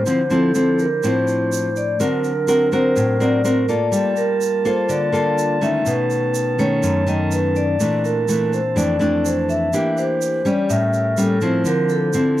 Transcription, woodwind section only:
0.05 1.97 F3 medium
0.05 1.97 D4 medium
0.05 1.97 E4 medium
0.05 1.97 C5 medium
1.99 3.76 F#3 medium
1.99 3.76 C4 medium
1.99 3.76 D4 medium
1.99 3.76 A#4 medium
3.93 5.84 G3 medium
3.93 5.84 A#3 medium
3.93 5.84 F4 medium
3.93 9.68 A5 medium
5.86 7.78 D#3 medium
5.86 7.77 B3 medium
5.86 7.77 C#4 medium
7.80 10.67 E3 medium
7.80 9.71 C4 medium
7.80 10.66 D4 medium
9.74 10.69 G4 medium
10.70 11.65 G3 medium
10.70 11.65 C#4 medium
10.70 11.65 A4 medium
10.70 11.65 A#4 medium
11.65 12.40 F3 medium
11.65 12.40 D4 medium
11.65 12.40 E4 medium
11.65 12.40 C5 medium

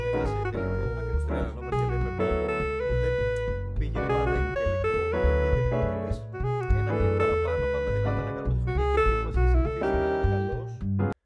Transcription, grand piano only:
0.13 0.23 D#3 medium
0.13 0.23 G#3 medium
0.13 0.24 C#4 medium
0.13 0.24 F#4 medium
0.13 0.24 A#4 medium
0.54 0.70 F#3 soft
0.54 0.70 C#4 soft
0.54 0.70 D4 soft
0.54 0.70 E4 soft
0.54 0.70 A#4 medium
1.29 1.40 F#3 medium
1.29 1.40 C#4 medium
1.29 1.41 D4 medium
1.29 1.41 E4 medium
1.29 1.41 A#4 medium
2.18 2.57 F#3 medium
2.18 2.57 B3 medium
2.18 2.57 E4 medium
2.18 2.57 A4 medium
2.18 2.58 C#5 medium
3.95 4.33 C#3 medium
3.95 4.33 G#3 medium
3.95 4.34 F#4 medium
3.95 4.34 B4 medium
3.95 4.34 D5 medium
5.13 5.51 F#3 medium
5.13 5.51 B3 medium
5.13 5.51 E4 medium
5.13 5.51 A4 medium
5.13 5.51 C#5 medium
5.71 6.09 A3 medium
5.71 6.09 D4 medium
5.71 6.09 G#4 medium
5.71 6.10 C#5 medium
5.71 6.10 E5 medium
6.89 7.27 E3 medium
6.89 7.27 A3 medium
6.89 7.27 D4 medium
6.89 7.27 G#4 medium
6.89 7.27 B4 medium
8.05 8.44 C#3 medium
8.05 8.44 G#3 medium
8.05 8.44 F#4 medium
8.05 8.44 B4 medium
8.05 8.44 D5 medium
9.81 10.20 G3 medium
9.81 10.20 C#4 medium
9.81 10.20 D#4 medium
9.81 10.20 E4 medium
9.81 10.20 A#4 medium
10.99 11.12 C#3 medium
10.99 11.12 F#3 medium
10.99 11.12 B3 medium
10.99 11.12 F4 medium
10.99 11.12 G#4 medium

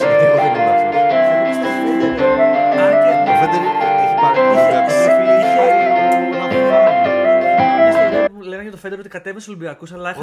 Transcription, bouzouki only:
0.00 0.36 G2 medium
0.00 0.37 D3 medium
0.00 0.38 A#3 medium
0.00 0.38 F4 medium
0.37 0.55 G2 soft
0.37 0.55 D3 soft
0.37 0.54 A#3 medium
0.37 0.53 F4 soft
0.55 0.93 G2 medium
0.55 0.93 D3 medium
0.55 0.92 A#3 medium
0.55 0.91 F4 medium
0.92 1.10 D3 soft
0.92 1.10 A#3 soft
0.92 1.10 F4 medium
1.09 1.44 G2 medium
1.09 1.44 E3 medium
1.09 1.45 C4 medium
1.09 1.46 E4 medium
1.45 1.63 G2 soft
1.45 1.63 E3 soft
1.45 1.62 C4 soft
1.45 1.62 E4 medium
1.63 2.01 G2 medium
1.63 2.01 E3 medium
1.63 2.00 C4 medium
1.63 1.99 E4 medium
2.00 2.18 E3 soft
2.00 2.17 C4 soft
2.00 2.18 E4 medium
2.17 2.52 G2 medium
2.17 2.53 D3 medium
2.17 2.54 C4 medium
2.17 2.54 D4 medium
2.53 2.71 G2 soft
2.53 2.71 D3 soft
2.53 2.71 C4 soft
2.53 2.70 D4 soft
2.71 3.09 G2 soft
2.71 3.09 D3 medium
2.71 3.09 C4 medium
2.71 3.07 D4 medium
3.08 3.25 D3 soft
3.08 3.27 C4 soft
3.08 3.26 D4 soft
3.26 3.62 G2 medium
3.26 3.63 D3 medium
3.26 3.63 A#3 medium
3.26 3.64 F4 medium
3.63 3.81 G2 medium
3.63 3.80 D3 soft
3.63 3.80 A#3 soft
3.63 3.79 F4 medium
3.80 4.18 G2 medium
3.80 4.18 D3 medium
3.80 4.18 A#3 soft
3.80 4.16 F4 medium
4.17 4.34 D3 soft
4.17 4.35 A#3 soft
4.17 4.35 F4 soft
4.34 4.69 G2 medium
4.34 4.70 E3 medium
4.34 4.71 C4 medium
4.34 4.71 E4 medium
4.70 4.88 G2 soft
4.70 4.87 E3 soft
4.70 4.87 C4 soft
4.70 4.87 E4 medium
4.88 5.26 G2 medium
4.88 5.25 E3 medium
4.88 5.26 C4 medium
4.88 5.24 E4 soft
5.25 5.42 E3 soft
5.25 5.42 C4 soft
5.25 5.43 E4 medium
5.42 5.77 A2 medium
5.42 5.79 F3 medium
5.42 5.80 C4 medium
5.42 5.80 F4 medium
5.79 5.96 A2 soft
5.79 5.96 F3 soft
5.79 5.95 C4 soft
5.79 5.94 F4 soft
5.95 6.34 A2 medium
5.95 6.33 F3 medium
5.95 6.33 C4 medium
5.95 6.31 F4 medium
6.33 6.51 F3 soft
6.33 6.50 C4 medium
6.33 6.50 F4 medium
6.50 6.85 A2 medium
6.50 6.87 G3 medium
6.50 6.86 C4 medium
6.50 6.88 F4 medium
6.86 7.04 A2 soft
6.86 7.04 G3 soft
6.86 7.03 C4 medium
6.86 7.03 F4 soft
7.04 7.42 A2 medium
7.04 7.43 G3 soft
7.04 7.41 C4 medium
7.04 7.40 F4 medium
7.41 7.58 G3 soft
7.41 7.57 C4 soft
7.41 7.58 F4 soft
7.57 7.93 G2 medium
7.57 7.94 E3 medium
7.57 7.95 C4 medium
7.57 7.95 E4 medium
7.94 8.12 G2 soft
7.94 8.12 E3 medium
7.94 8.11 C4 medium
7.94 8.11 E4 medium
8.12 8.28 G2 soft
8.12 8.28 E3 medium
8.12 8.28 C4 medium
8.12 8.28 E4 medium

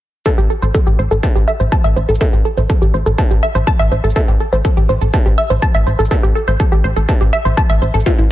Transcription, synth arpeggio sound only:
0.26 0.32 A4 loud
0.38 0.44 G4 medium
0.50 0.60 A4 medium
0.62 0.72 C5 medium
0.74 0.81 A4 medium
0.87 0.93 G4 medium
0.99 1.03 C5 medium
1.11 1.17 A4 medium
1.23 1.27 A5 medium
1.36 1.42 G4 medium
1.48 1.51 E5 medium
1.60 1.66 C5 medium
1.72 1.76 A5 loud
1.84 1.91 E5 loud
1.96 2.00 C5 medium
2.09 2.15 A4 medium
2.21 2.27 A4 medium
2.33 2.39 G4 medium
2.45 2.55 A4 medium
2.57 2.67 C5 medium
2.70 2.76 A4 medium
2.82 2.88 G4 medium
2.94 2.98 C5 medium
3.06 3.13 A4 medium
3.18 3.22 A5 medium
3.31 3.37 G4 medium
3.43 3.47 E5 medium
3.55 3.61 C5 medium
3.67 3.71 A5 loud
3.79 3.86 E5 loud
3.92 3.95 C5 medium
4.04 4.10 A4 medium
4.16 4.22 A4 loud
4.28 4.35 G4 medium
4.40 4.50 A4 medium
4.53 4.62 C5 medium
4.65 4.71 A4 medium
4.77 4.83 G4 medium
4.89 4.93 C5 medium
5.01 5.08 A4 medium
5.14 5.17 A5 medium
5.26 5.32 G4 medium
5.38 5.42 E5 loud
5.50 5.57 C5 medium
5.62 5.66 A5 loud
5.75 5.81 E5 loud
5.87 5.91 C5 medium
5.99 6.05 A4 medium
6.11 6.17 A4 medium
6.23 6.30 G4 medium
6.35 6.45 A4 medium
6.48 6.57 C5 medium
6.60 6.66 A4 medium
6.72 6.78 G4 medium
6.84 6.88 C5 medium
6.96 7.03 A4 medium
7.09 7.12 A5 medium
7.21 7.27 G4 medium
7.33 7.37 E5 loud
7.45 7.52 C5 medium
7.57 7.61 A5 loud
7.70 7.76 E5 loud
7.82 7.86 C5 medium
7.94 8.00 A4 medium
8.06 8.13 F4 loud
8.18 8.25 E4 medium

